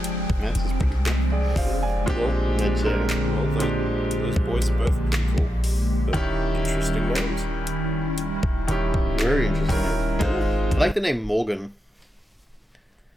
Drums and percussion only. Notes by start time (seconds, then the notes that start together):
0.04 closed hi-hat
0.30 kick
0.55 closed hi-hat
0.81 kick
1.06 clap, closed hi-hat
1.56 kick, open hi-hat
2.08 kick, closed hi-hat
2.59 closed hi-hat
3.09 clap, closed hi-hat
3.60 closed hi-hat
4.11 closed hi-hat
4.36 kick
4.62 closed hi-hat
4.87 kick
5.13 clap, closed hi-hat
5.38 kick
5.64 open hi-hat
6.14 kick, closed hi-hat
6.65 closed hi-hat
7.16 clap, closed hi-hat
7.67 closed hi-hat
8.18 closed hi-hat
8.43 kick
8.68 closed hi-hat
8.94 kick
9.19 clap, closed hi-hat
9.69 kick, open hi-hat
10.21 kick, closed hi-hat
10.71 kick, closed hi-hat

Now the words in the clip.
Madge is pretty cool. Mm, well, Madge. well, tho- those boys are both pretty cool, but interesting names. Very interesting names. Yeah. I like the name Morgan.